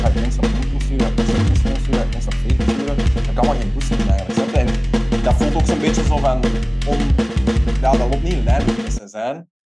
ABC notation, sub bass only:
X:1
M:4/4
L:1/16
Q:"Swing 16ths" 1/4=160
K:Gphr
V:1 name="Sub bass" clef=bass
G,,,6 F,,, G,,,3 F,,,4 G,,2 | F,,,6 E,,, F,,,4 C,, z2 F,,,2- | F,,,6 E,,, F,,,3 F,,, z4 z | F,,,6 E,,, F,,,4 C,, z2 F,,,2- |
F,,,6 E,,, F,,,3 F,,, z3 C,, z | G,,,6 F,,, G,,,4 D,,, z2 G,,,2 |]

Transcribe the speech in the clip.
ga ik mensen op LinkedIn sturen, ga ik mensen op Instagram sturen, ga ik mensen op Facebook sturen? Daar kan maar geen goesting in eigenlijk, snap je? En dat voelt ook zo'n beetje zo van, on, ja, dat loopt niet in lijn met wie dat ze zijn.